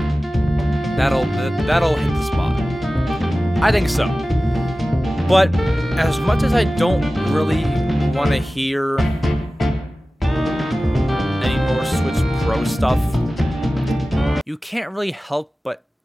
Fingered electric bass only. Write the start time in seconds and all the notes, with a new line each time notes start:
Already playing: D2
0.35 D2
0.84 muted fingered electric bass stroke
0.97 D3
1.23 G2
1.72 C2
1.96 D2
2.33 C2
2.82 muted fingered electric bass stroke
2.95 C3
3.19 F2
3.69 A#1
3.94 C2
4.30 C2
4.80 muted fingered electric bass stroke
4.93 C3
5.17 F2
5.67 A#1
5.91 C2
6.27 D2
6.77 muted fingered electric bass stroke
6.90 D3
7.15 G2
7.64 C2
7.88 D2
8.25 D2
8.98 D2
9.23 D2
9.61 D2
10.22 C2
10.95 C3
11.19 G2
11.56 C2
11.92 F2
12.17 C2
12.90 A#1
13.14 A#1
13.39 D#2
13.63 C2
14.12 D2